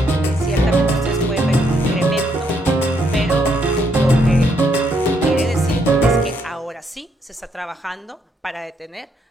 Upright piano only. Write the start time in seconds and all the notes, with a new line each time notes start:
0.07 D#3 D#4 D#5
0.40 F3 F4 F5
0.71 C#3 C#4 C#5
0.88 C#3 C#4 C#5
1.05 F3 F4 G#4
1.37 C3 C4 C5
1.54 D#3 D#4 F4
1.69 D#3 D#4 F4
2.02 C#3 C#4 C#5
2.34 F#3 F#4 A#4
2.66 C3 C4 C5
2.99 D#3 D#4 F4
3.29 C#3 C#4 C#5
3.46 C#3 C#4 C#5
3.62 F3 F4 G#4
3.95 C3 C4 C5
4.10 D#3 D#4 F4
4.26 D#3 D#4 F4
4.58 C#3 C#4 C#5
4.91 F#3 F#4 A#4
5.22 C3 C4 C5
5.54 D#3 D#4 F4
5.86 C#3 C#4 C#5
6.03 A#3 F4 G#4 A#4 C#5 F5